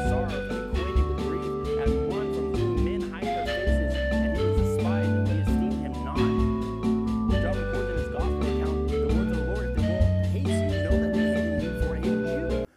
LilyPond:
<<
  \new Staff \with { instrumentName = "Vibraphone" } { \time 4/4 \key g \major \tempo 4 = 133 r4 e'''4 r8 d'''4 r8 | r1 | r4 a''4 r2 | r4 b''4 r4. d'''8~ |
d'''8 r2. r8 | r1 | r2. e''4 | }
  \new Staff \with { instrumentName = "Pan flute" } { \time 4/4 \key g \major b'8 b'4 fis'4 g'4 a'8~ | a'8 g'4 f'4. f''8 d''8~ | d''8 d''4 a'4 b'4 c''8~ | c''8 r4 fis'2 r8 |
d''8 b'4. fis'8 g'4 a'8 | b'4. dis''4. e''8 d''8~ | d''8 d''4 b'4 b'4 bes'8 | }
  \new Staff \with { instrumentName = "Nylon-string guitar" } { \time 4/4 \key g \major << { <b fis' a'>8 r8 <b fis' a'>4. <b a'>4. | <f c' e'>4. <b f'>4. <b f' aes'>4 | <a d' e'>8 r8 <a d' e'>4 r8 <a d' e'>8 <a d' e'>8 r8 | <a c' fis'>4 r8 <a c' fis'>4. <a c' fis'>4 |
<b fis' a'>8 r8 <b fis' a'>4. <b a'>4. | <a dis' g'>4 r8 <a dis'>4. <a dis' g'>8 r8 | <a d' g'>8 <a d' g'>8 <a d' g'>4. <a d' g'>4 <d' aes' c''>8 | } \\ { g2 d2 | d2 g2 | c2 g2 | d2 a,2 |
g2 d2 | b,2 r2 | e2 b,2 | } >> }
  \new Staff \with { instrumentName = "Upright bass" } { \clef bass \time 4/4 \key g \major g,,4. d,8 d,2 | d,4. a,,8 g,,2 | c,4. g,8 g,2 | d,4. a,,8 a,,2 |
g,,4. d,8 d,2 | b,,4. fis,8 fis,2 | e,4. b,,8 b,,2 | }
  \new DrumStaff \with { instrumentName = "Drums" } \drummode { \time 4/4 <bd sn>8 sn8 <ss sn>8 <bd sn>8 <bd sn>8 <ss sn>8 sn8 <bd sn>8 | <bd ss sn>8 sn8 sn8 <bd ss sn>8 <bd sn>8 sn8 <ss sn>8 <bd sn>8 | <bd sn>8 sn8 <ss sn>8 <bd sn>8 <bd sn>8 <ss sn>8 sn8 <bd sn>8 | <bd ss sn>8 sn8 sn8 <bd ss sn>8 <bd sn>8 sn8 <ss sn>8 <bd sn>8 |
<bd sn>8 sn8 <ss sn>8 <bd sn>8 <bd sn>8 <ss sn>8 sn8 <bd sn>8 | <bd ss sn>8 sn8 sn8 <bd ss sn>8 <bd sn>8 sn8 <ss sn>8 <bd sn>8 | <bd sn>8 sn8 <ss sn>8 <bd sn>8 <bd sn>8 <ss sn>8 sn8 <bd sn>8 | }
>>